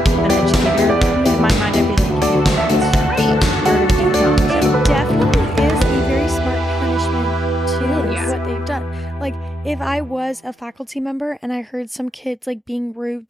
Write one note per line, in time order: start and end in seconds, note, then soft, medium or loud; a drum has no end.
0.00 1.94 E3 medium
0.00 1.94 E4 medium
0.00 1.94 G4 medium
0.00 1.94 B4 medium
0.06 0.15 E2 medium
0.06 kick loud
0.06 closed hi-hat medium
0.18 0.27 E2 medium
0.29 0.48 B3 medium
0.29 0.48 E4 medium
0.29 0.48 G4 loud
0.29 0.37 D5 medium
0.29 closed hi-hat medium
0.42 0.51 E2 medium
0.54 0.63 E2 medium
0.54 kick loud
0.54 snare loud
0.54 closed hi-hat medium
0.66 0.73 E5 medium
0.77 0.87 E2 loud
0.77 0.96 B3 medium
0.77 0.96 E4 medium
0.77 0.96 G4 medium
0.77 closed hi-hat medium
0.89 0.99 E2 medium
0.89 1.23 D5 medium
1.01 1.11 E2 loud
1.01 kick loud
1.01 closed hi-hat medium
1.26 1.35 E2 medium
1.26 1.44 B3 medium
1.26 1.44 E4 medium
1.26 1.44 G4 medium
1.26 closed hi-hat medium
1.38 1.47 E2 medium
1.50 1.59 G2 medium
1.50 kick loud
1.50 snare medium
1.50 closed hi-hat medium
1.73 1.83 E2 medium
1.73 1.92 B3 medium
1.73 1.92 E4 medium
1.73 1.92 G4 medium
1.73 closed hi-hat medium
1.98 2.07 D2 medium
1.98 5.78 D3 medium
1.98 5.78 D4 medium
1.98 5.78 F#4 medium
1.98 5.78 A4 medium
1.98 kick loud
1.98 closed hi-hat medium
2.10 2.19 D2 medium
2.22 2.40 A3 medium
2.22 2.40 D4 medium
2.22 2.40 F#4 loud
2.22 2.29 D5 medium
2.22 closed hi-hat medium
2.34 2.43 D2 medium
2.46 2.55 D2 medium
2.46 kick loud
2.46 snare loud
2.46 closed hi-hat medium
2.58 2.65 E5 medium
2.69 2.79 D2 loud
2.69 2.88 A3 medium
2.69 2.88 D4 medium
2.69 2.88 F#4 medium
2.69 closed hi-hat medium
2.82 2.91 D2 medium
2.82 3.15 F#5 medium
2.93 3.03 D2 loud
2.93 kick loud
2.93 closed hi-hat medium
3.17 3.27 D2 medium
3.17 3.36 A3 medium
3.17 3.36 D4 medium
3.17 3.36 A4 medium
3.17 closed hi-hat medium
3.30 3.39 D2 medium
3.41 3.51 F#2 medium
3.41 kick loud
3.41 snare medium
3.41 closed hi-hat medium
3.65 3.75 D2 medium
3.65 3.84 A3 medium
3.65 3.84 D4 medium
3.65 3.84 F#4 medium
3.65 3.73 F#5 medium
3.65 closed hi-hat medium
3.90 3.99 D2 medium
3.90 kick loud
3.90 closed hi-hat medium
4.02 4.11 D2 medium
4.14 4.32 A3 medium
4.14 4.32 D4 medium
4.14 4.32 F#4 medium
4.14 4.22 D5 medium
4.14 closed hi-hat medium
4.26 4.35 D2 medium
4.38 4.47 D2 medium
4.38 kick loud
4.38 closed hi-hat medium
4.50 4.57 D5 medium
4.61 4.71 D2 medium
4.61 4.80 A3 medium
4.61 4.80 D4 medium
4.61 4.80 F#4 medium
4.61 closed hi-hat medium
4.74 4.83 D2 medium
4.74 5.08 B4 medium
4.85 4.95 D2 medium
4.85 kick loud
4.85 high tom medium
4.98 high tom soft
5.09 5.19 D2 medium
5.09 5.28 A3 medium
5.09 5.28 D4 medium
5.09 5.28 E4 medium
5.22 5.31 D2 medium
5.22 mid tom medium
5.34 5.43 F#2 medium
5.34 kick loud
5.34 mid tom medium
5.57 5.67 D2 medium
5.57 5.76 A3 medium
5.57 5.76 D4 medium
5.57 5.76 A4 medium
5.57 floor tom medium
5.70 floor tom medium
5.79 10.01 E2 medium
5.79 10.01 E3 medium
5.79 9.99 B3 medium
5.79 10.01 E4 medium
5.79 10.01 G4 medium
5.79 7.21 B4 medium
5.79 10.01 B4 medium
5.79 kick loud
5.79 ride medium
5.83 10.03 G4 medium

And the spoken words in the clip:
an educator, yeah. in my mind, I'd be like, you cannot disrespect Right. authority. You're going to do the talent show. It definitely is a very smart punishment to It is. Yeah. what they've done. Like if I was a faculty member and I heard some kids like being rude